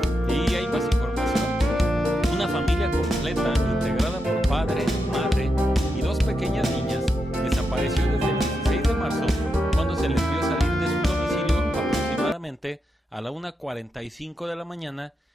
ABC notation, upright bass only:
X:1
M:4/4
L:1/8
Q:"Swing" 1/4=136
K:Bb
V:1 name="Upright bass" clef=bass
B,,,2 D,, C,, B,,,2 A,,,2 | B,,,2 F,,2 D,, E,, =E,,,2 | F,,,2 G,,, A,,, G,,, F,,, =B,,,2 | C,,2 E,, D,, C,, B,,, =E,,,2 |
F,,,2 G,,, A,,, B,,, C,, D,,2 | E,,2 D,, E,, =E,, ^C,, E,,2 | F,,2 D,, E,, D,, F,, D,,2 |]